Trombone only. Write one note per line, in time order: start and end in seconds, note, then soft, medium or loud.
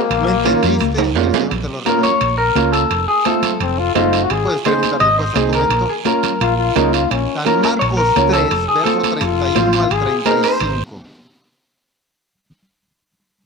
0.00 1.14 A#3 medium
3.61 3.80 C4 medium
3.79 3.95 F4 medium
3.96 4.24 F4 medium
4.23 4.33 F#4 medium
4.32 4.58 G#4 medium
6.41 6.57 F4 loud
6.58 6.78 F4 medium
6.76 6.95 D#4 medium
6.93 7.13 F4 medium
7.11 7.37 C#4 medium
9.20 9.93 F4 medium
9.92 10.18 G#4 loud